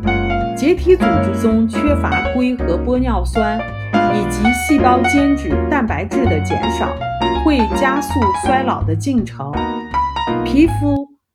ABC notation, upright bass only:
X:1
M:3/4
L:1/8
Q:"Swing" 1/4=164
K:Ebm
V:1 name="Upright bass" clef=bass
G,,,2 B,,,2 (3D,, B,,, G,,, | G,,2 F,,2 _F,,2 | ^D,, z _D,,2 =B,,,2 | B,,,2 A,,,2 C,,2 |
E,,2 F,,2 D,,2 | E,,2 F,, z G,,2 | E,,2 C,,2 D,,2 | E,,2 F,, z =G,,2 |
A,,2 B,,2 E,,2 | D,,2 C,,2 A,,,2 |]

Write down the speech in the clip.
结缔组织中缺乏硅和玻尿酸，以及细胞间质蛋白质的减少，会加速衰老的进程。皮肤、